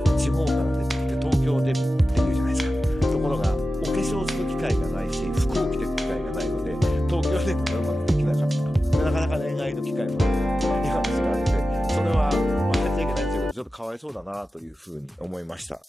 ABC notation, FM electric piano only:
X:1
M:4/4
L:1/8
Q:"Swing 16ths" 1/4=71
K:Gm
V:1 name="FM electric piano"
[C,CEBd] [C,CEBf]3 z [C,CEBd]2 [E,EFGc]- | [E,EFGc] [E,EFGc]3 z [E,EF^FGe]2 z | [D,DFAc] [D,DFAd]3 z [D,D=EFAc]2 z | [G,DFABc] [G,DFABcd]3 z [G,DFABd] [G,DFAB=B]2 |]